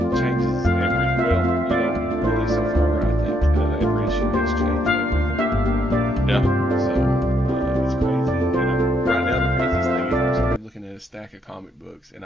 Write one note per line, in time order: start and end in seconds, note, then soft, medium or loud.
0.00 0.07 C4 medium
0.00 0.08 F4 medium
0.00 0.13 D5 medium
0.12 0.53 C2 medium
0.12 0.29 A3 medium
0.12 0.29 C4 medium
0.12 0.29 F4 medium
0.12 0.66 C5 medium
0.39 0.55 A3 medium
0.39 0.55 C4 medium
0.39 0.55 F4 medium
0.65 0.85 F2 medium
0.65 0.97 A3 medium
0.65 0.97 C4 medium
0.65 0.97 F4 medium
0.65 0.71 F5 medium
0.73 0.79 F5 medium
0.81 0.86 F5 medium
0.88 1.11 C2 medium
0.88 0.95 F5 medium
0.96 1.03 F5 medium
1.04 1.10 F5 medium
1.17 1.33 A3 medium
1.17 1.34 C4 medium
1.17 1.34 F4 medium
1.17 1.25 E5 medium
1.26 1.33 E5 medium
1.30 1.61 F2 medium
1.30 1.40 E5 medium
1.41 1.60 A3 medium
1.41 1.60 C4 medium
1.41 1.61 F4 medium
1.41 1.47 E5 medium
1.48 1.55 E5 medium
1.56 1.63 E5 medium
1.69 1.90 E2 medium
1.69 1.94 A3 medium
1.69 1.94 C4 medium
1.69 1.95 F4 medium
1.69 2.25 D5 medium
1.95 2.16 D2 medium
2.10 2.18 A3 medium
2.10 2.18 D4 medium
2.10 2.18 F4 medium
2.22 2.63 A1 medium
2.22 2.39 A3 medium
2.22 2.40 D4 medium
2.22 2.40 E4 medium
2.22 2.51 C5 medium
2.50 2.66 A3 medium
2.50 2.66 D4 medium
2.50 2.66 F4 medium
2.50 2.57 D5 medium
2.58 2.65 D5 medium
2.66 2.72 D5 medium
2.73 2.96 D2 medium
2.73 3.08 A3 medium
2.73 3.08 D4 medium
2.73 3.08 F4 medium
2.73 2.79 D5 soft
2.81 2.87 D5 soft
2.88 2.95 D5 soft
2.96 3.02 D5 soft
3.02 3.22 A1 medium
3.02 3.10 D5 soft
3.11 3.17 D5 soft
3.19 3.25 D5 soft
3.26 3.44 A3 medium
3.26 3.44 D4 medium
3.26 3.45 F4 medium
3.26 3.32 D5 soft
3.33 3.40 D5 soft
3.41 3.72 D2 medium
3.41 3.47 D5 medium
3.55 3.71 A3 medium
3.55 3.71 D4 medium
3.55 3.72 G4 medium
3.81 4.01 A1 medium
3.81 4.05 A3 medium
3.81 4.05 D4 medium
3.81 4.05 F4 medium
4.07 4.27 G1 medium
4.07 4.34 D5 medium
4.20 4.28 A#3 medium
4.20 4.28 D4 medium
4.20 4.29 G4 medium
4.33 4.74 D2 medium
4.33 4.50 A#3 medium
4.33 4.50 D4 medium
4.33 4.50 G4 medium
4.33 4.88 C5 medium
4.60 4.76 A#3 medium
4.60 4.76 D4 medium
4.60 4.76 G4 medium
4.85 5.06 G1 medium
4.85 5.18 A#3 medium
4.85 5.18 D4 medium
4.85 5.18 F4 medium
4.85 5.40 F5 medium
5.12 5.32 D2 medium
5.38 5.54 A#3 medium
5.38 5.55 D4 medium
5.38 5.55 G4 medium
5.38 5.93 E5 medium
5.52 5.82 G1 medium
5.65 5.81 A#3 medium
5.65 5.81 D4 medium
5.65 5.81 G4 medium
5.90 6.11 A#1 medium
5.90 6.15 A#3 medium
5.90 6.15 D4 medium
5.90 6.16 G4 medium
5.90 6.46 D5 medium
6.16 6.37 C2 medium
6.31 6.39 C4 medium
6.31 6.39 F4 soft
6.31 6.39 G4 medium
6.43 6.84 G2 medium
6.43 6.60 C4 medium
6.43 6.60 F4 medium
6.43 6.61 G4 medium
6.43 6.71 C5 medium
6.70 6.86 C4 medium
6.70 6.86 F4 medium
6.70 6.87 A4 medium
6.70 6.78 D5 medium
6.79 6.85 D5 soft
6.86 6.92 D5 medium
6.93 7.16 C2 medium
6.93 7.22 C4 medium
6.93 7.23 F4 medium
6.93 7.23 G4 medium
6.93 6.99 D5 soft
7.01 7.07 D5 soft
7.08 7.15 D5 soft
7.16 7.22 D5 soft
7.22 7.42 C2 medium
7.22 7.29 D5 soft
7.30 7.37 D5 soft
7.38 7.44 D5 soft
7.45 7.65 C4 medium
7.45 7.65 E4 soft
7.45 7.65 G4 medium
7.45 7.52 D5 soft
7.54 7.60 D5 medium
7.61 7.92 C2 medium
7.61 7.67 D5 medium
7.75 7.91 C4 medium
7.75 7.91 E4 medium
7.75 7.91 G4 medium
8.01 8.21 C3 medium
8.01 8.25 C4 medium
8.01 8.25 E4 medium
8.01 8.25 A4 medium
8.27 8.47 F2 medium
8.27 8.55 D5 medium
8.40 8.48 C4 medium
8.40 8.48 F4 soft
8.40 8.49 A4 medium
8.53 8.94 C2 medium
8.53 8.69 C4 medium
8.53 8.70 F4 medium
8.53 8.70 A4 medium
8.53 9.08 C5 medium
8.79 8.95 C4 medium
8.79 8.96 F4 medium
8.79 8.96 A4 medium
9.05 9.26 F2 medium
9.05 9.37 C4 medium
9.05 9.38 F4 medium
9.05 9.38 C5 medium
9.05 9.13 F5 medium
9.15 9.21 F5 medium
9.23 9.29 F5 medium
9.30 9.53 C2 medium
9.30 9.37 F5 medium
9.38 9.44 F5 medium
9.46 9.52 F5 medium
9.58 9.74 C4 medium
9.58 9.75 F4 soft
9.58 9.75 A4 medium
9.58 9.66 E5 loud
9.67 9.74 E5 medium
9.72 10.02 F2 medium
9.72 9.81 E5 medium
9.82 10.01 C4 medium
9.82 10.01 F4 medium
9.82 10.01 C5 medium
9.82 9.89 E5 medium
9.90 9.97 E5 medium
9.98 10.04 E5 medium
10.10 10.31 C2 medium
10.10 10.34 C4 medium
10.10 10.35 F4 medium
10.10 10.35 A4 medium
10.10 10.19 D5 medium
10.21 10.27 D5 medium
10.28 10.34 D5 medium
10.35 10.56 A#1 medium
10.35 10.41 D5 medium
10.43 10.49 D5 medium
10.51 10.56 D4 medium
10.51 10.56 F4 medium
10.51 10.56 A#4 medium
10.51 10.56 D5 medium